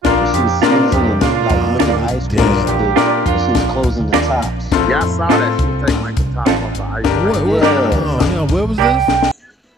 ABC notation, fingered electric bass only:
X:1
M:4/4
L:1/16
Q:1/4=103
K:Bb
V:1 name="Fingered electric bass" clef=bass
B,,,2 F,,2 B,,2 F,,2 B,,2 F,,2 D,,2 _C,,2 | B,,,2 B,,,2 B,,2 F,,2 B,,,3 D,, E,,2 B,,,2 | A,,,2 F,,2 A,,2 C,,2 A,,2 C,,2 A,,,2 _A,,,2 | G,,,2 G,,,2 G,,2 D,,2 G,,,3 B,,, C,,2 _C,,2 |]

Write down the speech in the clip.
and she was sneezing Oh, and like looking ice cream damn. and shit, and she was closing the tops. Yeah, I saw that. She was taking like the tops off the ice cream. What? what? Yeah. Oh hell, where was this?